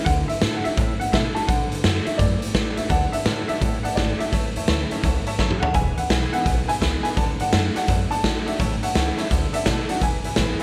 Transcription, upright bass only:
0, 0, Header, 1, 3, 480
1, 0, Start_track
1, 0, Tempo, 355240
1, 85, Time_signature, 4, 2, 24, 8
1, 14351, End_track
2, 0, Start_track
2, 0, Title_t, "Upright bass"
2, 0, Program_c, 0, 32
2, 87, Note_on_c, 0, 38, 86
2, 322, Note_off_c, 0, 38, 0
2, 568, Note_on_c, 0, 45, 78
2, 803, Note_off_c, 0, 45, 0
2, 1045, Note_on_c, 0, 45, 95
2, 1281, Note_off_c, 0, 45, 0
2, 1528, Note_on_c, 0, 47, 79
2, 1763, Note_off_c, 0, 47, 0
2, 2005, Note_on_c, 0, 47, 94
2, 2241, Note_off_c, 0, 47, 0
2, 2308, Note_on_c, 0, 45, 83
2, 2440, Note_off_c, 0, 45, 0
2, 2487, Note_on_c, 0, 42, 89
2, 2723, Note_off_c, 0, 42, 0
2, 2964, Note_on_c, 0, 42, 82
2, 3201, Note_off_c, 0, 42, 0
2, 3440, Note_on_c, 0, 42, 89
2, 3679, Note_off_c, 0, 42, 0
2, 3756, Note_on_c, 0, 42, 84
2, 3885, Note_off_c, 0, 42, 0
2, 3920, Note_on_c, 0, 38, 87
2, 4158, Note_off_c, 0, 38, 0
2, 4399, Note_on_c, 0, 45, 88
2, 4638, Note_off_c, 0, 45, 0
2, 4885, Note_on_c, 0, 45, 94
2, 5122, Note_off_c, 0, 45, 0
2, 5370, Note_on_c, 0, 32, 82
2, 5605, Note_off_c, 0, 32, 0
2, 5849, Note_on_c, 0, 33, 88
2, 6085, Note_off_c, 0, 33, 0
2, 6162, Note_on_c, 0, 40, 90
2, 6290, Note_off_c, 0, 40, 0
2, 6331, Note_on_c, 0, 38, 86
2, 6566, Note_off_c, 0, 38, 0
2, 6805, Note_on_c, 0, 37, 90
2, 7043, Note_off_c, 0, 37, 0
2, 7291, Note_on_c, 0, 37, 84
2, 7526, Note_off_c, 0, 37, 0
2, 7595, Note_on_c, 0, 38, 80
2, 7726, Note_off_c, 0, 38, 0
2, 7763, Note_on_c, 0, 28, 89
2, 8001, Note_off_c, 0, 28, 0
2, 8239, Note_on_c, 0, 35, 87
2, 8479, Note_off_c, 0, 35, 0
2, 8728, Note_on_c, 0, 35, 91
2, 8965, Note_off_c, 0, 35, 0
2, 9214, Note_on_c, 0, 37, 87
2, 9448, Note_off_c, 0, 37, 0
2, 9693, Note_on_c, 0, 38, 90
2, 9927, Note_off_c, 0, 38, 0
2, 10003, Note_on_c, 0, 45, 86
2, 10130, Note_off_c, 0, 45, 0
2, 10175, Note_on_c, 0, 42, 85
2, 10409, Note_off_c, 0, 42, 0
2, 10659, Note_on_c, 0, 42, 100
2, 10891, Note_off_c, 0, 42, 0
2, 11140, Note_on_c, 0, 42, 90
2, 11371, Note_off_c, 0, 42, 0
2, 11434, Note_on_c, 0, 42, 89
2, 11565, Note_off_c, 0, 42, 0
2, 11616, Note_on_c, 0, 33, 90
2, 11849, Note_off_c, 0, 33, 0
2, 12098, Note_on_c, 0, 37, 92
2, 12330, Note_off_c, 0, 37, 0
2, 12577, Note_on_c, 0, 38, 94
2, 12809, Note_off_c, 0, 38, 0
2, 13060, Note_on_c, 0, 47, 83
2, 13291, Note_off_c, 0, 47, 0
2, 13532, Note_on_c, 0, 28, 93
2, 13766, Note_off_c, 0, 28, 0
2, 13843, Note_on_c, 0, 35, 84
2, 13970, Note_off_c, 0, 35, 0
2, 14011, Note_on_c, 0, 33, 92
2, 14245, Note_off_c, 0, 33, 0
2, 14351, End_track
3, 0, Start_track
3, 0, Title_t, "Muted upright bass strokes"
3, 890, Note_on_c, 9, 29, 65
3, 1025, Note_off_c, 9, 29, 0
3, 1366, Note_on_c, 9, 29, 65
3, 1501, Note_off_c, 9, 29, 0
3, 1833, Note_on_c, 9, 29, 62
3, 1968, Note_off_c, 9, 29, 0
3, 2805, Note_on_c, 9, 29, 65
3, 2940, Note_off_c, 9, 29, 0
3, 3284, Note_on_c, 9, 29, 62
3, 3419, Note_off_c, 9, 29, 0
3, 4233, Note_on_c, 9, 29, 72
3, 4368, Note_off_c, 9, 29, 0
3, 4720, Note_on_c, 9, 29, 71
3, 4855, Note_off_c, 9, 29, 0
3, 5197, Note_on_c, 9, 29, 73
3, 5333, Note_off_c, 9, 29, 0
3, 5677, Note_on_c, 9, 29, 68
3, 5812, Note_off_c, 9, 29, 0
3, 6645, Note_on_c, 9, 29, 67
3, 6780, Note_off_c, 9, 29, 0
3, 7124, Note_on_c, 9, 29, 70
3, 7260, Note_off_c, 9, 29, 0
3, 8076, Note_on_c, 9, 29, 73
3, 8211, Note_off_c, 9, 29, 0
3, 9036, Note_on_c, 9, 29, 65
3, 9171, Note_off_c, 9, 29, 0
3, 10492, Note_on_c, 9, 29, 66
3, 10627, Note_off_c, 9, 29, 0
3, 10957, Note_on_c, 9, 29, 63
3, 11092, Note_off_c, 9, 29, 0
3, 11926, Note_on_c, 9, 29, 75
3, 12061, Note_off_c, 9, 29, 0
3, 12882, Note_on_c, 9, 29, 70
3, 13017, Note_off_c, 9, 29, 0
3, 13364, Note_on_c, 9, 29, 64
3, 13499, Note_off_c, 9, 29, 0
3, 14351, End_track
0, 0, End_of_file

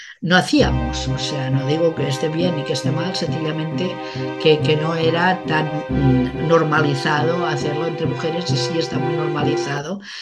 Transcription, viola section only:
0, 0, Header, 1, 2, 480
1, 0, Start_track
1, 0, Key_signature, -3, "minor"
1, 0, Tempo, 910470
1, 319, Time_signature, 12, 3, 24, 8
1, 1274, Tempo, 874636
1, 3194, Tempo, 859599
1, 4634, Tempo, 923077
1, 5303, End_track
2, 0, Start_track
2, 0, Title_t, "Viola section"
2, 0, Program_c, 0, 48
2, 316, Note_on_c, 0, 63, 29
2, 553, Note_off_c, 0, 63, 0
2, 560, Note_on_c, 0, 63, 29
2, 797, Note_off_c, 0, 63, 0
2, 804, Note_on_c, 0, 63, 27
2, 1028, Note_off_c, 0, 63, 0
2, 1034, Note_on_c, 0, 63, 32
2, 1265, Note_off_c, 0, 63, 0
2, 1276, Note_on_c, 0, 63, 28
2, 1506, Note_off_c, 0, 63, 0
2, 1513, Note_on_c, 0, 63, 29
2, 1750, Note_off_c, 0, 63, 0
2, 1758, Note_on_c, 0, 63, 32
2, 1994, Note_off_c, 0, 63, 0
2, 2003, Note_on_c, 0, 63, 34
2, 2237, Note_off_c, 0, 63, 0
2, 2248, Note_on_c, 0, 63, 30
2, 2479, Note_off_c, 0, 63, 0
2, 2490, Note_on_c, 0, 63, 33
2, 2718, Note_off_c, 0, 63, 0
2, 2726, Note_on_c, 0, 63, 34
2, 2955, Note_off_c, 0, 63, 0
2, 2962, Note_on_c, 0, 63, 31
2, 3192, Note_off_c, 0, 63, 0
2, 3198, Note_on_c, 0, 65, 36
2, 3432, Note_off_c, 0, 65, 0
2, 3448, Note_on_c, 0, 65, 32
2, 3674, Note_off_c, 0, 65, 0
2, 3681, Note_on_c, 0, 65, 34
2, 3907, Note_off_c, 0, 65, 0
2, 3915, Note_on_c, 0, 65, 37
2, 4143, Note_off_c, 0, 65, 0
2, 4149, Note_on_c, 0, 65, 33
2, 4384, Note_off_c, 0, 65, 0
2, 4392, Note_on_c, 0, 65, 39
2, 4631, Note_off_c, 0, 65, 0
2, 4646, Note_on_c, 0, 65, 38
2, 4867, Note_off_c, 0, 65, 0
2, 4873, Note_on_c, 0, 65, 43
2, 5106, Note_off_c, 0, 65, 0
2, 5114, Note_on_c, 0, 65, 39
2, 5303, Note_off_c, 0, 65, 0
2, 5303, End_track
0, 0, End_of_file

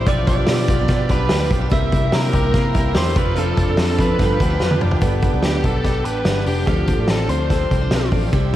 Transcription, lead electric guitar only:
0, 0, Header, 1, 2, 480
1, 0, Start_track
1, 0, Tempo, 412939
1, 83, Time_signature, 4, 2, 24, 8
1, 9947, End_track
2, 0, Start_track
2, 0, Title_t, "Lead electric guitar"
2, 0, Program_c, 0, 29
2, 90, Note_on_c, 0, 74, 106
2, 310, Note_off_c, 0, 74, 0
2, 324, Note_on_c, 0, 74, 94
2, 1290, Note_off_c, 0, 74, 0
2, 1294, Note_on_c, 0, 71, 92
2, 1734, Note_off_c, 0, 71, 0
2, 2010, Note_on_c, 0, 76, 113
2, 2491, Note_on_c, 0, 70, 90
2, 2498, Note_off_c, 0, 76, 0
2, 2715, Note_off_c, 0, 70, 0
2, 2728, Note_on_c, 0, 70, 102
2, 3452, Note_off_c, 0, 70, 0
2, 3457, Note_on_c, 0, 72, 93
2, 3688, Note_off_c, 0, 72, 0
2, 3693, Note_on_c, 0, 71, 83
2, 3908, Note_off_c, 0, 71, 0
2, 3936, Note_on_c, 0, 69, 87
2, 4402, Note_off_c, 0, 69, 0
2, 4416, Note_on_c, 0, 69, 95
2, 4630, Note_off_c, 0, 69, 0
2, 4663, Note_on_c, 0, 71, 82
2, 5563, Note_off_c, 0, 71, 0
2, 6337, Note_on_c, 0, 67, 70
2, 6573, Note_on_c, 0, 69, 92
2, 6574, Note_off_c, 0, 67, 0
2, 7030, Note_off_c, 0, 69, 0
2, 7035, Note_on_c, 0, 71, 86
2, 7483, Note_off_c, 0, 71, 0
2, 7526, Note_on_c, 0, 67, 75
2, 7741, Note_off_c, 0, 67, 0
2, 7755, Note_on_c, 0, 67, 90
2, 8252, Note_off_c, 0, 67, 0
2, 8257, Note_on_c, 0, 69, 85
2, 8472, Note_off_c, 0, 69, 0
2, 8490, Note_on_c, 0, 72, 92
2, 9399, Note_off_c, 0, 72, 0
2, 9947, End_track
0, 0, End_of_file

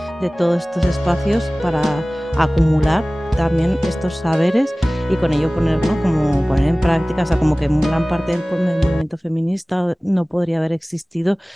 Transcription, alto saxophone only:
0, 0, Header, 1, 2, 480
1, 0, Start_track
1, 0, Tempo, 1000000
1, 396, Time_signature, 4, 2, 24, 8
1, 4327, End_track
2, 0, Start_track
2, 0, Title_t, "Alto saxophone"
2, 0, Program_c, 0, 65
2, 0, Note_on_c, 0, 75, 78
2, 161, Note_on_c, 0, 73, 84
2, 169, Note_off_c, 0, 75, 0
2, 759, Note_off_c, 0, 73, 0
2, 766, Note_on_c, 0, 71, 108
2, 1126, Note_on_c, 0, 70, 94
2, 1133, Note_off_c, 0, 71, 0
2, 1365, Note_on_c, 0, 68, 88
2, 1372, Note_off_c, 0, 70, 0
2, 1604, Note_on_c, 0, 71, 110
2, 1612, Note_off_c, 0, 68, 0
2, 1951, Note_off_c, 0, 71, 0
2, 2084, Note_on_c, 0, 73, 109
2, 2272, Note_off_c, 0, 73, 0
2, 2287, Note_on_c, 0, 73, 71
2, 2322, Note_on_c, 0, 71, 99
2, 2329, Note_off_c, 0, 73, 0
2, 2559, Note_off_c, 0, 71, 0
2, 2566, Note_on_c, 0, 68, 90
2, 3043, Note_on_c, 0, 66, 98
2, 3051, Note_off_c, 0, 68, 0
2, 3520, Note_off_c, 0, 66, 0
2, 3527, Note_on_c, 0, 66, 93
2, 3604, Note_off_c, 0, 66, 0
2, 3766, Note_on_c, 0, 75, 93
2, 4007, Note_on_c, 0, 73, 100
2, 4014, Note_off_c, 0, 75, 0
2, 4327, Note_off_c, 0, 73, 0
2, 4327, End_track
0, 0, End_of_file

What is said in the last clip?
de todos estos espacios para acumular también estos saberes y con ello poner, ¿no? Como poner en práctica, o sea, como que gran parte del, movimiento feminista no podría haber existido